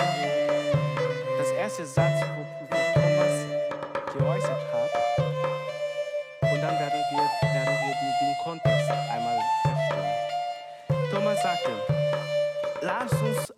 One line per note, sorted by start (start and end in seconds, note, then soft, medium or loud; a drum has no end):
0.00 0.26 F3 medium
0.00 0.24 F5 medium
0.00 0.28 F5 medium
0.00 darbuka tek medium
0.23 0.74 D3 medium
0.23 0.47 D5 medium
0.23 0.76 D5 medium
0.47 0.75 D5 medium
0.47 darbuka tek medium
0.73 1.21 C3 medium
0.73 1.00 C5 medium
0.73 darbuka dum medium
0.97 1.06 B4 medium
0.97 1.25 B4 medium
0.97 darbuka tek medium
1.04 1.11 C5 medium
1.10 1.23 B4 medium
1.22 1.74 C3 medium
1.22 1.79 C5 medium
1.22 1.75 C5 medium
1.22 darbuka ka soft
1.96 2.20 E3 medium
1.96 2.20 E5 medium
1.96 darbuka dum medium
2.22 darbuka tek medium
2.71 2.94 E3 medium
2.71 2.98 E5 medium
2.71 2.95 E5 medium
2.71 darbuka tek medium
2.95 3.67 D3 medium
2.95 3.66 D5 medium
2.95 3.70 D5 loud
2.95 darbuka dum medium
3.21 darbuka tek medium
3.47 darbuka ka soft
3.71 darbuka tek medium
3.83 darbuka ka medium
3.95 darbuka tek medium
4.07 darbuka ka medium
4.19 4.33 C5 medium
4.19 4.60 C5 medium
4.19 darbuka dum medium
4.32 4.43 B4 medium
4.41 4.50 D5 medium
4.41 darbuka tek medium
4.49 4.56 E5 medium
4.55 4.66 D5 medium
4.59 4.70 D5 medium
4.67 4.93 D5 medium
4.71 5.21 D5 medium
4.92 5.18 F5 medium
4.92 darbuka tek medium
5.16 5.26 C5 medium
5.16 5.33 C5 medium
5.16 darbuka dum medium
5.25 5.34 B4 medium
5.32 5.66 C5 medium
5.32 5.70 C5 medium
5.44 darbuka tek medium
5.66 5.71 D5 medium
5.66 6.25 D5 medium
5.66 darbuka ka soft
5.72 5.80 D5 medium
5.81 5.88 D5 medium
5.88 5.96 D5 medium
5.97 6.04 D5 medium
6.04 6.12 D5 soft
6.12 6.20 D5 medium
6.42 6.55 E5 medium
6.42 6.57 E5 medium
6.42 darbuka dum medium
6.54 6.66 D5 medium
6.54 6.71 D5 medium
6.65 6.89 F5 medium
6.69 6.93 F5 medium
6.69 darbuka tek medium
6.89 7.16 F5 medium
6.93 7.20 F5 medium
7.14 7.34 A5 medium
7.14 7.44 A5 medium
7.14 darbuka tek medium
7.32 7.40 F5 medium
7.39 7.83 E5 medium
7.39 7.94 E5 medium
7.39 darbuka dum medium
7.67 darbuka tek medium
7.82 7.90 G#5 medium
7.88 8.46 F5 medium
7.88 8.48 F5 medium
7.92 darbuka ka soft
8.63 8.77 E5 loud
8.63 8.81 E5 medium
8.63 darbuka dum medium
8.75 8.90 D5 medium
8.79 8.95 D5 medium
8.88 9.08 F5 medium
8.88 darbuka tek medium
8.93 9.17 F5 medium
9.08 9.16 G#5 medium
9.14 9.40 F5 medium
9.19 9.42 F5 medium
9.38 9.64 A5 medium
9.38 9.65 A5 medium
9.65 darbuka dum medium
9.75 9.89 E5 medium
9.75 9.92 E5 medium
9.88 10.02 D5 medium
9.88 10.30 D5 medium
9.88 darbuka tek medium
10.02 10.26 F5 medium
10.16 darbuka ka soft
10.29 10.53 F5 medium
10.29 10.51 F5 medium
10.89 11.02 C5 medium
10.89 11.06 C5 medium
10.89 darbuka dum medium
11.01 11.15 B4 medium
11.01 11.18 B4 medium
11.14 11.39 D5 medium
11.14 11.42 D5 medium
11.14 darbuka tek medium
11.37 11.60 F5 loud
11.37 11.66 F5 medium
11.60 11.90 C5 medium
11.60 11.89 C5 medium
11.65 darbuka tek medium
11.89 12.88 D5 medium
11.89 12.60 D5 medium
11.89 darbuka dum medium
12.13 darbuka tek medium
12.62 12.86 D5 medium
12.62 darbuka tek medium
12.76 darbuka ka medium
12.89 darbuka tek medium
13.01 darbuka ka medium
13.08 13.16 B4 soft
13.08 darbuka dum medium
13.13 13.27 C5 medium
13.13 13.29 C5 medium
13.25 13.37 B4 medium
13.25 13.41 B4 medium
13.36 13.45 D5 medium
13.36 darbuka tek medium